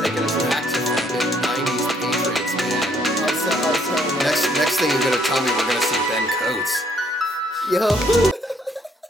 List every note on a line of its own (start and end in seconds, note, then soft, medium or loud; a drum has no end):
0.00 0.50 A2 medium
0.00 0.50 E3 medium
0.00 0.50 C#4 medium
0.00 2.32 B4 medium
0.00 0.25 E6 medium
0.00 riser medium
0.05 0.22 A2 medium
0.05 0.22 B3 medium
0.05 0.22 C#4 medium
0.05 0.23 E4 medium
0.05 0.23 A4 medium
0.05 kick loud
0.05 clap medium
0.05 closed hi-hat soft
0.17 0.49 B3 medium
0.17 0.49 C#4 medium
0.17 0.49 E4 medium
0.17 0.49 A4 medium
0.17 0.49 C#5 medium
0.17 0.49 C#6 medium
0.17 closed hi-hat soft
0.28 open hi-hat loud
0.39 0.50 B2 medium
0.39 0.50 B3 medium
0.39 0.50 C#4 medium
0.39 0.50 E4 medium
0.39 0.50 A4 medium
0.39 closed hi-hat soft
0.51 2.34 B2 medium
0.51 4.17 F#3 medium
0.51 0.83 D4 medium
0.51 2.34 D4 medium
0.51 0.83 F#4 medium
0.51 0.83 B5 medium
0.51 0.75 A6 loud
0.51 kick loud
0.51 clap medium
0.51 closed hi-hat soft
0.63 closed hi-hat soft
0.74 0.91 B2 medium
0.74 0.92 B3 medium
0.74 0.92 D4 medium
0.74 0.92 F#4 medium
0.74 0.92 B4 medium
0.74 1.17 G#6 loud
0.74 clap medium
0.74 open hi-hat loud
0.86 1.18 D4 medium
0.86 1.18 F#4 medium
0.86 1.18 B4 medium
0.86 1.18 B5 medium
0.86 closed hi-hat medium
0.98 kick loud
0.98 clap medium
0.98 closed hi-hat soft
1.09 1.26 B2 medium
1.09 1.26 B3 medium
1.09 1.26 D4 medium
1.09 1.26 F#4 medium
1.09 1.27 B4 medium
1.09 closed hi-hat soft
1.21 1.34 D4 medium
1.21 1.34 F#4 medium
1.21 1.34 C#5 medium
1.21 1.34 C#6 medium
1.21 1.44 F#6 medium
1.21 clap medium
1.21 open hi-hat medium
1.32 closed hi-hat soft
1.44 1.76 D4 medium
1.44 1.76 F#4 medium
1.44 1.76 B4 medium
1.44 1.76 B5 medium
1.44 1.54 E6 medium
1.44 kick loud
1.44 clap medium
1.44 closed hi-hat medium
1.55 closed hi-hat soft
1.66 1.84 B2 medium
1.66 1.84 B3 medium
1.66 1.84 D4 medium
1.66 1.84 F#4 medium
1.66 1.84 B4 medium
1.66 2.10 D6 medium
1.66 clap medium
1.66 open hi-hat loud
1.78 2.10 D4 medium
1.78 2.10 F#4 medium
1.78 2.10 B4 medium
1.78 2.10 B5 loud
1.78 closed hi-hat medium
1.90 kick loud
1.90 clap medium
1.90 closed hi-hat soft
2.01 2.18 B2 medium
2.01 2.18 B3 medium
2.01 2.19 D4 medium
2.01 2.19 F#4 medium
2.01 2.19 B4 medium
2.01 closed hi-hat soft
2.13 2.26 D4 medium
2.13 2.26 F#4 medium
2.13 2.26 C#5 loud
2.13 2.26 C#6 loud
2.13 clap medium
2.13 open hi-hat medium
2.25 closed hi-hat soft
2.36 4.19 F#2 medium
2.36 6.02 A3 medium
2.36 2.68 C#4 medium
2.36 2.68 F#4 medium
2.36 4.19 G#4 medium
2.36 2.68 B4 medium
2.36 2.68 B5 medium
2.36 2.47 B6 loud
2.36 kick loud
2.36 clap medium
2.36 closed hi-hat medium
2.48 closed hi-hat soft
2.59 2.76 B2 medium
2.59 2.76 B3 medium
2.59 2.76 C#4 medium
2.59 2.76 F#4 medium
2.59 2.77 B4 medium
2.59 3.07 A6 loud
2.59 clap medium
2.59 open hi-hat loud
2.71 3.03 C#4 medium
2.71 3.03 F#4 medium
2.71 3.03 B4 medium
2.71 3.03 B5 medium
2.71 closed hi-hat medium
2.82 kick loud
2.82 clap medium
2.82 closed hi-hat soft
2.93 3.11 B2 medium
2.93 3.11 B3 medium
2.93 3.11 C#4 medium
2.93 3.11 F#4 medium
2.93 3.11 B4 medium
2.93 closed hi-hat soft
3.05 3.18 C#4 medium
3.05 3.18 F#4 medium
3.05 3.18 C#5 loud
3.05 3.18 C#6 loud
3.05 3.29 G#6 loud
3.05 clap medium
3.05 open hi-hat medium
3.17 closed hi-hat medium
3.28 3.60 C#4 medium
3.28 3.60 B4 medium
3.28 3.60 B5 medium
3.28 3.52 F#6 medium
3.28 kick loud
3.28 clap medium
3.28 closed hi-hat medium
3.40 closed hi-hat soft
3.51 3.68 B2 medium
3.51 3.68 B3 medium
3.51 3.69 C#4 medium
3.51 3.69 F#4 medium
3.51 3.69 B4 medium
3.51 3.94 E6 medium
3.51 clap medium
3.51 open hi-hat loud
3.63 3.95 C#4 medium
3.63 3.95 F#4 medium
3.63 3.95 B4 medium
3.63 3.95 B5 loud
3.63 closed hi-hat medium
3.75 kick loud
3.75 clap medium
3.75 closed hi-hat medium
3.86 4.03 B2 medium
3.86 4.03 B3 medium
3.86 4.03 C#4 medium
3.86 4.03 F#4 medium
3.86 4.04 B4 medium
3.86 closed hi-hat soft
3.98 4.10 C#4 medium
3.98 4.10 F#4 medium
3.98 4.10 C#5 loud
3.98 4.10 C#6 loud
3.98 clap medium
3.98 open hi-hat medium
4.09 closed hi-hat soft
4.21 6.03 D2 medium
4.21 6.03 D3 medium
4.21 4.53 D4 medium
4.21 4.53 F#4 medium
4.21 6.03 F#4 medium
4.21 4.53 B4 medium
4.21 4.53 B5 medium
4.21 4.42 A6 loud
4.21 kick loud
4.21 clap medium
4.21 closed hi-hat medium
4.32 clap medium
4.32 closed hi-hat soft
4.43 4.61 B2 medium
4.43 4.61 B3 medium
4.43 4.61 D4 medium
4.43 4.61 F#4 medium
4.43 4.61 B4 loud
4.43 4.91 G#6 loud
4.43 clap medium
4.43 open hi-hat loud
4.55 4.65 D4 medium
4.55 4.65 F#4 medium
4.55 4.65 B4 loud
4.55 4.65 B5 medium
4.55 clap medium
4.55 closed hi-hat medium
4.67 4.99 D4 medium
4.67 4.99 F#4 medium
4.67 4.99 B4 medium
4.67 4.99 B5 medium
4.67 kick loud
4.67 clap medium
4.67 closed hi-hat medium
4.79 clap medium
4.79 closed hi-hat soft
4.89 5.07 B2 medium
4.89 5.07 B3 medium
4.89 5.07 D4 medium
4.89 5.07 F#4 medium
4.89 5.07 B4 loud
4.89 5.14 F#6 loud
4.89 clap medium
4.89 open hi-hat medium
5.01 5.11 D4 medium
5.01 5.11 F#4 medium
5.01 5.11 B4 loud
5.01 5.11 B5 loud
5.01 clap medium
5.01 closed hi-hat medium
5.13 5.45 D4 medium
5.13 5.45 F#4 medium
5.13 5.45 B5 medium
5.13 5.37 E6 loud
5.13 kick loud
5.13 clap medium
5.13 closed hi-hat medium
5.25 clap medium
5.25 closed hi-hat soft
5.36 5.53 B2 medium
5.36 5.53 B3 medium
5.36 5.53 D4 medium
5.36 5.53 F#4 medium
5.36 5.54 B4 loud
5.36 5.79 D6 medium
5.36 clap medium
5.36 open hi-hat loud
5.48 5.57 D4 loud
5.48 5.57 F#4 medium
5.48 5.57 B4 loud
5.48 5.57 B5 loud
5.48 clap medium
5.48 closed hi-hat medium
5.59 5.91 D4 medium
5.59 5.91 F#4 medium
5.59 5.91 B4 loud
5.59 5.91 B5 medium
5.59 kick loud
5.59 clap loud
5.59 closed hi-hat medium
5.71 clap medium
5.71 closed hi-hat soft
5.82 5.99 B2 medium
5.82 5.99 B3 medium
5.82 5.99 D4 medium
5.82 6.00 F#4 medium
5.82 6.00 B4 loud
5.82 clap loud
5.82 open hi-hat medium
5.94 6.03 D4 medium
5.94 6.03 F#4 medium
5.94 6.03 B4 loud
5.94 6.03 B5 loud
5.94 clap medium
5.94 closed hi-hat medium
6.05 6.29 B6 loud
6.28 6.76 A6 loud
6.75 6.98 G#6 loud
6.98 7.19 F#6 medium
7.21 7.64 E6 medium
7.90 7.98 B1 loud
7.90 8.31 F#3 medium
7.90 8.31 B3 medium
7.90 8.31 D4 medium
7.90 8.22 D4 medium
7.90 8.22 F#4 medium
7.90 8.22 B4 medium
7.90 8.22 B5 medium
7.90 kick loud
7.90 closed hi-hat medium
7.90 crash loud
7.90 downlifter medium
7.90 shaker soft
8.02 finger snap medium
8.02 closed hi-hat soft
8.13 8.29 F#1 medium
8.13 open hi-hat loud
8.13 shaker medium
8.25 8.31 D4 medium
8.25 8.31 F#4 medium
8.25 8.31 B4 loud
8.25 8.31 B5 loud
8.25 closed hi-hat medium
8.25 shaker soft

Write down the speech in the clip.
taking us back to fucking '90s Patriots, man. I was te- I was telling uh, Next, next thing you're gonna tell me we're gonna see Ben Coates. yo